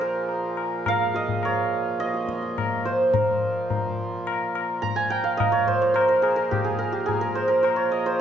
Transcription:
Already playing: A#2 F3 G#4 C5
0.01 A#4
0.29 tabla tin
0.57 tabla na
0.86 F5, tabla na, tabla ge
1.14 D#5, tabla te
1.29 tabla ge
1.43 C#5, tabla na
2.00 D#5, tabla te
2.14 tabla te
2.29 tabla ke
2.43 tabla te
2.58 tabla na, tabla ge
2.85 C5, tabla te
3.13 A#2 F3 A#4, tabla tin, tabla ge
3.70 tabla tin, tabla ge
4.27 tabla na
4.55 tabla na
4.82 A#5, tabla tin, tabla ge
4.96 G#5
5.10 G5, tabla na
5.24 F5
5.37 D#5, tabla na, tabla ge
5.52 C#5
5.68 C5, tabla ge
5.82 C#5
5.94 C5, tabla na
6.08 A#4
6.22 G#4, tabla na
6.36 A#4
6.51 G4, tabla tin, tabla ge
6.64 G#4
6.79 A#4
6.92 G4
7.06 G#4, tabla tin, tabla ge
7.21 A#4
7.35 C5, tabla na
7.48 A#4
7.63 C5, tabla na
7.76 C#5
7.92 D#5, tabla na
8.06 C5

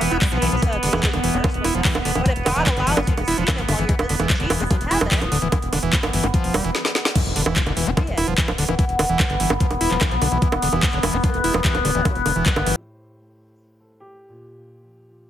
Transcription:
Already playing: B3
0.01 E1 E3, open hi-hat
0.11 E1 E4
0.22 G3, kick, clap, closed hi-hat
0.32 B1 F3, closed hi-hat
0.42 B1 E3, open hi-hat
0.52 B1 F3, closed hi-hat
0.62 E3, kick, closed hi-hat, high bongo
0.73 E1, closed hi-hat
0.83 E1 D3, open hi-hat
0.93 E1 E3, high bongo
1.03 F3, kick, clap, closed hi-hat
1.13 E1 D3, closed hi-hat, high bongo
1.24 E1 E3, open hi-hat
1.34 E1 E4, closed hi-hat
1.44 F3, kick, closed hi-hat, high bongo
1.54 E1, closed hi-hat
1.64 E1 E4, open hi-hat, high bongo
1.75 E1 F3
1.85 E3, kick, clap, open hi-hat
1.95 D1 F3, closed hi-hat, high bongo
2.05 D1 D3, open hi-hat
2.15 D1 E3, closed hi-hat, high bongo
2.26 E3, kick, closed hi-hat
2.36 E1, closed hi-hat
2.46 E1 D3, open hi-hat, high bongo
2.56 E1 E3, closed hi-hat
2.66 F3, kick, clap, closed hi-hat, high bongo
2.77 G1 D3, closed hi-hat
2.87 G1 E3, open hi-hat
2.97 G1 E4, closed hi-hat, high bongo
3.07 F3, kick, closed hi-hat
3.17 E1, closed hi-hat, high bongo
3.28 E1 E4, open hi-hat
3.38 E1 F3, closed hi-hat
3.48 E3, kick, clap, closed hi-hat, high bongo
3.58 G1 F3, closed hi-hat
3.68 G1 D3, open hi-hat, high bongo
3.79 G1 E3, closed hi-hat
3.89 E3, kick, closed hi-hat
3.99 E1, closed hi-hat, high bongo
4.09 E1 D3, open hi-hat
4.20 E1 E3, closed hi-hat, high bongo
4.30 F3, kick, clap, closed hi-hat
4.40 E1 D3, closed hi-hat
4.50 E1 E3, open hi-hat, high bongo
4.60 E1 E4, closed hi-hat
4.71 F3, kick, closed hi-hat, high bongo
4.81 E1, closed hi-hat
4.91 E1 E4, open hi-hat
5.01 E1 F3, closed hi-hat, high bongo
5.11 E3, kick, clap, open hi-hat
5.22 D1 F3, closed hi-hat, high bongo
5.32 D1 D3, open hi-hat
5.42 D1 E3, closed hi-hat
5.52 E3, kick, closed hi-hat, high bongo
5.62 E1, closed hi-hat
5.73 E1 D3, open hi-hat, high bongo
5.83 E1 E3, closed hi-hat
5.93 F3, kick, clap, closed hi-hat
6.03 G1 D3, closed hi-hat, high bongo
6.13 G1 E3, open hi-hat
6.24 G1 E4, closed hi-hat, high bongo
6.34 F3, kick, closed hi-hat
6.44 E1, open hi-hat
6.54 E1 G3, open hi-hat, high bongo
6.64 E1 E3, closed hi-hat
6.75 snare
6.85 snare
6.95 snare
7.05 snare
7.15 E3 B3, kick, closed hi-hat, crash, impact, high bongo
7.26 E1, closed hi-hat
7.36 E1 D3, open hi-hat
7.46 E1 E3, high bongo
7.56 F3, kick, clap, closed hi-hat
7.66 E1 D3, closed hi-hat, high bongo
7.77 E1 E3, open hi-hat
7.87 E1 E4, closed hi-hat
7.97 F3, kick, closed hi-hat, high bongo
8.07 E1, closed hi-hat
8.17 E1 E4, open hi-hat, high bongo
8.28 E1 F3, closed hi-hat
8.38 kick, clap, closed hi-hat
8.48 D1 F3, closed hi-hat, high bongo
8.58 D1 D3, open hi-hat
8.69 D1 E3, high bongo
8.79 E3, kick, closed hi-hat
8.89 E1, closed hi-hat
8.99 E1 D3, open hi-hat, high bongo
9.09 E1 E3, closed hi-hat
9.20 F3, kick, clap, closed hi-hat, high bongo
9.30 G1 D3, closed hi-hat
9.40 G1 E3, open hi-hat
9.50 G1 E4, high bongo
9.60 F3, kick, closed hi-hat
9.71 E1, closed hi-hat, high bongo
9.81 E1 E4, open hi-hat
9.91 E1 F3, clap, closed hi-hat
10.01 E3, kick, clap, closed hi-hat, high bongo
10.11 B1 F3, closed hi-hat
10.22 B1 D3, open hi-hat, high bongo
10.32 B1 E3, closed hi-hat
10.42 E3, kick, closed hi-hat
10.52 E1, closed hi-hat, high bongo
10.62 E1 D3, open hi-hat
10.73 E1 E3, closed hi-hat, high bongo
10.83 F3, kick, clap, closed hi-hat
10.93 E1 D3, closed hi-hat
11.03 E1 E3, open hi-hat, high bongo
11.13 E1 E4, closed hi-hat
11.24 F3, kick, closed hi-hat, high bongo
11.34 E1, closed hi-hat
11.44 E1 E4, open hi-hat
11.54 E1 F3, high bongo
11.64 E3, kick, clap, closed hi-hat
11.75 D1 F3, closed hi-hat, high bongo
11.85 D1 D3, open hi-hat
11.95 D1 E3, closed hi-hat
12.05 E3, kick, closed hi-hat, high bongo
12.15 E1, closed hi-hat
12.26 E1 D3, open hi-hat, high bongo
12.36 E1 E3
12.46 F3, kick, clap, closed hi-hat
12.56 G1 D3, closed hi-hat, high bongo
12.66 G1 E3, open hi-hat

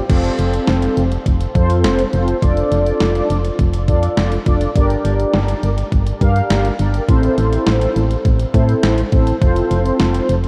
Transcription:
0.09 F1 C4 F4 A4 C5, kick, closed hi-hat, crash
0.24 closed hi-hat
0.39 F1, closed hi-hat
0.54 closed hi-hat
0.67 F1, snare, closed hi-hat
0.82 closed hi-hat
0.97 F1, closed hi-hat
1.12 closed hi-hat
1.26 F1, kick, closed hi-hat
1.41 closed hi-hat
1.55 F2 C4 F4 A4 C5, kick, closed hi-hat
1.70 closed hi-hat
1.84 F1, snare, closed hi-hat
1.99 closed hi-hat
2.13 F1 C4 F4 A4 C5, closed hi-hat
2.28 closed hi-hat
2.42 F1 D4 F4 A4 D5, kick, closed hi-hat
2.57 closed hi-hat
2.72 F1, closed hi-hat
2.87 closed hi-hat
3.01 F1, snare, closed hi-hat
3.15 closed hi-hat
3.30 F1, closed hi-hat
3.45 closed hi-hat
3.59 F1, kick, closed hi-hat
3.73 closed hi-hat
3.88 F2 D4 F4 A4 D5, kick, closed hi-hat
4.03 closed hi-hat
4.17 F1, snare, closed hi-hat
4.32 closed hi-hat
4.46 F1 D4 F4 A4 D5, kick, closed hi-hat
4.61 closed hi-hat
4.75 G1 D4 G4 A#4 D5, kick, closed hi-hat
4.90 closed hi-hat
5.05 G1, closed hi-hat
5.20 closed hi-hat
5.33 G1, snare, closed hi-hat
5.48 closed hi-hat
5.63 G1, closed hi-hat
5.78 closed hi-hat
5.92 G1, kick, closed hi-hat
6.07 closed hi-hat
6.21 G2 D4 G4 A#4 F5, kick, closed hi-hat
6.36 closed hi-hat
6.50 G1, snare, closed hi-hat
6.65 closed hi-hat
6.79 G1 D4 G4 A#4 D5, closed hi-hat
6.94 closed hi-hat
7.08 A1 C4 E4 A4 C5, kick, closed hi-hat
7.23 closed hi-hat
7.38 A1, closed hi-hat
7.53 closed hi-hat
7.67 A1, snare, closed hi-hat
7.81 closed hi-hat
7.96 A1, closed hi-hat
8.11 closed hi-hat
8.25 A1, kick, closed hi-hat
8.40 closed hi-hat
8.54 A2 C4 E4 A4 C5, kick, closed hi-hat
8.69 closed hi-hat
8.83 A1, snare, closed hi-hat
8.98 closed hi-hat
9.12 A1 C4 E4 A4 C5, kick, closed hi-hat
9.27 closed hi-hat
9.42 F1 C4 F4 A4 C5, kick, closed hi-hat
9.56 closed hi-hat
9.71 F1, closed hi-hat
9.86 closed hi-hat
10.00 F1, snare, closed hi-hat
10.14 closed hi-hat
10.29 F1, closed hi-hat
10.44 closed hi-hat

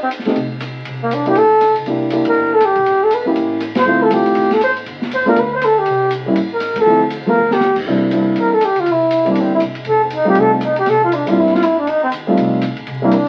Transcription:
Already playing: F2
0.03 C4
0.11 hi-hat pedal, ride
0.19 snare
0.25 A3 C4 D#4 G4, muted upright bass stroke, snare, ride
0.36 C2, kick, ride
0.60 cross-stick, hi-hat pedal, ride
0.85 C2, kick, ride
1.03 A#3
1.11 D4, hi-hat pedal, ride
1.26 A#3 D4 E4 G4, ride
1.35 G1 A4, kick, ride
1.61 cross-stick, hi-hat pedal, ride
1.69 C2
1.76 C#2, ride
1.86 C2 A#3 D4 E4 G4, kick, ride
2.10 A#3 D4 E4 G4, hi-hat pedal, ride
2.25 A#4, kick, ride
2.36 G1
2.54 A4
2.60 cross-stick, hi-hat pedal, ride
2.65 G4
2.76 B1, kick, ride
2.86 E1, kick, ride
3.04 A4
3.11 B4, hi-hat pedal, ride
3.25 A#3 C#4 E4 G4
3.35 A1, kick, ride
3.60 cross-stick, hi-hat pedal, ride
3.75 C5, snare, ride
3.85 D2 A3 C4 E4 F4
4.03 A4
4.10 A3 C4 E4 F4 G4, hi-hat pedal, ride
4.26 D#2, ride
4.35 A1, kick, ride
4.51 A4, snare, ride
4.61 C5, cross-stick, hi-hat pedal, ride
4.77 ride
4.86 G1, kick, ride
5.02 snare
5.10 F#1, hi-hat pedal, ride
5.15 C5
5.25 A3 B3 D4 F4 A#4
5.36 D2 B4, kick, ride
5.55 C5
5.61 A4, cross-stick, hi-hat pedal, ride
5.79 G4
5.86 C2, kick, ride
6.11 hi-hat pedal, ride
6.26 G#1 G3 A#3 C#4 E4
6.36 A1, kick, ride
6.53 A#4
6.60 cross-stick, hi-hat pedal, ride
6.76 A4, muted upright bass stroke, kick, ride
6.86 D2 F3 A3 C4 E4
7.10 hi-hat pedal, ride
7.26 F3 A3 B3 F4 A#4, muted upright bass stroke
7.36 G1
7.51 G4, snare
7.60 snare, hi-hat pedal
7.76 kick, crash
7.86 C2 G3 A#3 C4 D4 E4, kick
8.11 G3 A#3 C4 D4 E4, hi-hat pedal, ride
8.36 E2, kick, ride
8.40 A#4
8.53 A4
8.61 G4, cross-stick, hi-hat pedal, ride
8.75 D2, ride
8.80 F4
8.86 C2, kick, ride
8.91 E4
9.11 hi-hat pedal, ride
9.25 G3 A#3 C4 D4 E4, ride
9.30 D4
9.35 G1, kick, ride
9.40 C4
9.55 E4
9.60 C2, cross-stick, hi-hat pedal, ride
9.75 ride
9.85 F1 A4, kick, ride
10.04 C4
10.10 D#4, hi-hat pedal, ride
10.25 G3 A3 C4 D#4 F4 G4
10.35 C2, kick, ride
10.40 A4
10.54 C4
10.61 D#4, cross-stick, hi-hat pedal, ride
10.76 G4, ride
10.86 C2 A4, kick, snare, ride
11.01 F4, kick
11.12 D4, hi-hat pedal, ride
11.26 G3 A#3 C4 D4 E4 F4, ride
11.37 G2 E4, kick
11.46 snare
11.53 F4, snare
11.62 E4, cross-stick, hi-hat pedal, ride
11.78 D4
11.87 F2 D#4, kick, ride
12.04 C4
12.11 D#2, hi-hat pedal, ride
12.27 G3 A3 C4 D#4 F4
12.37 C2, kick, ride
12.61 cross-stick, hi-hat pedal, ride
12.70 D#2
12.77 A#1, ride
12.87 C2, kick, ride
13.02 G3 A#3 C4 D4 E4
13.11 D4, hi-hat pedal, ride

